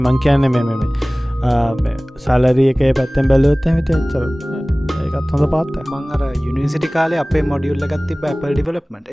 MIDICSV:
0, 0, Header, 1, 6, 480
1, 0, Start_track
1, 0, Key_signature, -4, "minor"
1, 0, Tempo, 967742
1, 26, Time_signature, 4, 2, 24, 8
1, 4291, End_track
2, 0, Start_track
2, 0, Title_t, "Synth bell"
2, 0, Program_c, 0, 98
2, 30, Note_on_c, 0, 84, 91
2, 270, Note_on_c, 0, 87, 94
2, 275, Note_off_c, 0, 84, 0
2, 1448, Note_off_c, 0, 87, 0
2, 1470, Note_on_c, 0, 91, 97
2, 1928, Note_off_c, 0, 91, 0
2, 1953, Note_on_c, 0, 89, 96
2, 2409, Note_off_c, 0, 89, 0
2, 2430, Note_on_c, 0, 87, 97
2, 2888, Note_off_c, 0, 87, 0
2, 2913, Note_on_c, 0, 86, 89
2, 3396, Note_on_c, 0, 91, 93
2, 3404, Note_off_c, 0, 86, 0
2, 3877, Note_on_c, 0, 89, 91
2, 3885, Note_off_c, 0, 91, 0
2, 4291, Note_off_c, 0, 89, 0
2, 4291, End_track
3, 0, Start_track
3, 0, Title_t, "FM electric piano"
3, 0, Program_c, 1, 5
3, 0, Control_c, 1, 64, 127
3, 0, Note_on_c, 1, 48, 79
3, 0, Note_on_c, 1, 60, 75
3, 0, Note_on_c, 1, 63, 70
3, 0, Note_on_c, 1, 70, 86
3, 181, Note_off_c, 1, 48, 0
3, 185, Note_off_c, 1, 60, 0
3, 187, Note_off_c, 1, 63, 0
3, 191, Note_off_c, 1, 70, 0
3, 257, Note_on_c, 1, 48, 79
3, 263, Note_on_c, 1, 60, 70
3, 270, Note_on_c, 1, 63, 69
3, 277, Note_on_c, 1, 70, 81
3, 596, Note_off_c, 1, 48, 0
3, 599, Note_off_c, 1, 60, 0
3, 603, Note_off_c, 1, 63, 0
3, 606, Note_off_c, 1, 70, 0
3, 739, Note_on_c, 1, 48, 72
3, 745, Note_on_c, 1, 60, 69
3, 752, Note_on_c, 1, 63, 70
3, 757, Note_on_c, 1, 70, 68
3, 789, Note_off_c, 1, 70, 0
3, 790, Note_on_c, 1, 72, 81
3, 1398, Note_off_c, 1, 48, 0
3, 1401, Note_off_c, 1, 60, 0
3, 1405, Note_off_c, 1, 63, 0
3, 1423, Note_off_c, 1, 72, 0
3, 1939, Note_on_c, 1, 50, 76
3, 1944, Note_on_c, 1, 56, 76
3, 1948, Note_on_c, 1, 60, 71
3, 1952, Control_c, 1, 64, 0
3, 1953, Note_on_c, 1, 65, 69
3, 1958, Note_on_c, 1, 67, 85
3, 2035, Control_c, 1, 64, 127
3, 2116, Note_off_c, 1, 50, 0
3, 2119, Note_off_c, 1, 56, 0
3, 2120, Note_off_c, 1, 60, 0
3, 2123, Note_off_c, 1, 65, 0
3, 2125, Note_off_c, 1, 67, 0
3, 2177, Note_on_c, 1, 50, 78
3, 2182, Note_on_c, 1, 56, 72
3, 2187, Note_on_c, 1, 60, 70
3, 2192, Note_on_c, 1, 65, 71
3, 2196, Note_on_c, 1, 67, 83
3, 2516, Note_off_c, 1, 50, 0
3, 2519, Note_off_c, 1, 56, 0
3, 2521, Note_off_c, 1, 60, 0
3, 2523, Note_off_c, 1, 65, 0
3, 2526, Note_off_c, 1, 67, 0
3, 2658, Note_on_c, 1, 50, 74
3, 2662, Note_on_c, 1, 56, 71
3, 2668, Note_on_c, 1, 60, 66
3, 2673, Note_on_c, 1, 65, 71
3, 2676, Note_on_c, 1, 67, 87
3, 3318, Note_off_c, 1, 50, 0
3, 3320, Note_off_c, 1, 56, 0
3, 3322, Note_off_c, 1, 60, 0
3, 3325, Note_off_c, 1, 65, 0
3, 3327, Note_off_c, 1, 67, 0
3, 3619, Note_on_c, 1, 53, 81
3, 3626, Note_on_c, 1, 63, 74
3, 3632, Control_c, 1, 64, 0
3, 3633, Note_on_c, 1, 67, 72
3, 3638, Note_on_c, 1, 68, 87
3, 3727, Control_c, 1, 64, 127
3, 4022, Note_off_c, 1, 53, 0
3, 4025, Note_off_c, 1, 63, 0
3, 4029, Note_off_c, 1, 67, 0
3, 4031, Note_off_c, 1, 68, 0
3, 4099, Note_on_c, 1, 53, 81
3, 4106, Note_on_c, 1, 63, 73
3, 4112, Note_on_c, 1, 67, 69
3, 4119, Note_on_c, 1, 68, 89
3, 4291, Note_off_c, 1, 53, 0
3, 4291, Note_off_c, 1, 63, 0
3, 4291, Note_off_c, 1, 67, 0
3, 4291, Note_off_c, 1, 68, 0
3, 4291, End_track
4, 0, Start_track
4, 0, Title_t, "Fingered electric bass"
4, 0, Program_c, 2, 33
4, 0, Note_on_c, 2, 36, 106
4, 186, Note_off_c, 2, 36, 0
4, 405, Note_on_c, 2, 34, 89
4, 805, Note_off_c, 2, 34, 0
4, 1366, Note_on_c, 2, 34, 97
4, 1450, Note_off_c, 2, 34, 0
4, 1607, Note_on_c, 2, 32, 94
4, 1690, Note_off_c, 2, 32, 0
4, 1847, Note_on_c, 2, 37, 86
4, 1930, Note_off_c, 2, 37, 0
4, 1947, Note_on_c, 2, 38, 113
4, 2147, Note_off_c, 2, 38, 0
4, 2326, Note_on_c, 2, 39, 86
4, 2726, Note_off_c, 2, 39, 0
4, 3147, Note_on_c, 2, 38, 83
4, 3263, Note_off_c, 2, 38, 0
4, 3287, Note_on_c, 2, 50, 97
4, 3370, Note_off_c, 2, 50, 0
4, 3628, Note_on_c, 2, 41, 102
4, 4027, Note_off_c, 2, 41, 0
4, 4246, Note_on_c, 2, 41, 84
4, 4291, Note_off_c, 2, 41, 0
4, 4291, End_track
5, 0, Start_track
5, 0, Title_t, "Muted fingered electric bass strokes"
5, 1226, Note_on_c, 9, 29, 45
5, 1276, Note_off_c, 9, 29, 0
5, 4291, End_track
6, 0, Start_track
6, 0, Title_t, "Drums"
6, 26, Note_on_c, 9, 42, 74
6, 75, Note_off_c, 9, 42, 0
6, 264, Note_on_c, 9, 42, 66
6, 313, Note_off_c, 9, 42, 0
6, 404, Note_on_c, 9, 36, 97
6, 454, Note_off_c, 9, 36, 0
6, 504, Note_on_c, 9, 42, 76
6, 505, Note_on_c, 9, 38, 110
6, 553, Note_off_c, 9, 42, 0
6, 555, Note_off_c, 9, 38, 0
6, 746, Note_on_c, 9, 42, 62
6, 796, Note_off_c, 9, 42, 0
6, 886, Note_on_c, 9, 36, 104
6, 935, Note_off_c, 9, 36, 0
6, 985, Note_on_c, 9, 42, 60
6, 1034, Note_off_c, 9, 42, 0
6, 1125, Note_on_c, 9, 36, 97
6, 1125, Note_on_c, 9, 37, 92
6, 1175, Note_off_c, 9, 36, 0
6, 1175, Note_off_c, 9, 37, 0
6, 1228, Note_on_c, 9, 42, 70
6, 1278, Note_off_c, 9, 42, 0
6, 1465, Note_on_c, 9, 42, 79
6, 1468, Note_on_c, 9, 38, 119
6, 1515, Note_off_c, 9, 42, 0
6, 1517, Note_off_c, 9, 38, 0
6, 1606, Note_on_c, 9, 36, 90
6, 1655, Note_off_c, 9, 36, 0
6, 1705, Note_on_c, 9, 36, 91
6, 1708, Note_on_c, 9, 42, 62
6, 1755, Note_off_c, 9, 36, 0
6, 1758, Note_off_c, 9, 42, 0
6, 1946, Note_on_c, 9, 36, 117
6, 1946, Note_on_c, 9, 42, 72
6, 1995, Note_off_c, 9, 36, 0
6, 1996, Note_off_c, 9, 42, 0
6, 2184, Note_on_c, 9, 42, 67
6, 2234, Note_off_c, 9, 42, 0
6, 2324, Note_on_c, 9, 36, 97
6, 2374, Note_off_c, 9, 36, 0
6, 2424, Note_on_c, 9, 42, 76
6, 2426, Note_on_c, 9, 38, 111
6, 2474, Note_off_c, 9, 42, 0
6, 2475, Note_off_c, 9, 38, 0
6, 2665, Note_on_c, 9, 42, 68
6, 2715, Note_off_c, 9, 42, 0
6, 2905, Note_on_c, 9, 42, 62
6, 2955, Note_off_c, 9, 42, 0
6, 3045, Note_on_c, 9, 36, 100
6, 3046, Note_on_c, 9, 37, 93
6, 3095, Note_off_c, 9, 36, 0
6, 3095, Note_off_c, 9, 37, 0
6, 3149, Note_on_c, 9, 42, 72
6, 3198, Note_off_c, 9, 42, 0
6, 3385, Note_on_c, 9, 42, 77
6, 3387, Note_on_c, 9, 38, 115
6, 3434, Note_off_c, 9, 42, 0
6, 3437, Note_off_c, 9, 38, 0
6, 3626, Note_on_c, 9, 36, 111
6, 3628, Note_on_c, 9, 42, 61
6, 3676, Note_off_c, 9, 36, 0
6, 3677, Note_off_c, 9, 42, 0
6, 3866, Note_on_c, 9, 42, 70
6, 3916, Note_off_c, 9, 42, 0
6, 4104, Note_on_c, 9, 42, 68
6, 4154, Note_off_c, 9, 42, 0
6, 4245, Note_on_c, 9, 36, 95
6, 4291, Note_off_c, 9, 36, 0
6, 4291, End_track
0, 0, End_of_file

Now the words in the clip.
මං කියන්න මේ මේ සලරිය එක පැත්තෙන් බැලුවොත් ඇමත එච්චර ඒකත් හොඳ පාත්ත මංර යුනිසිටි කාල අපේ මොඩියල්ල ගත්ති බැපල් ඩිවලප්මට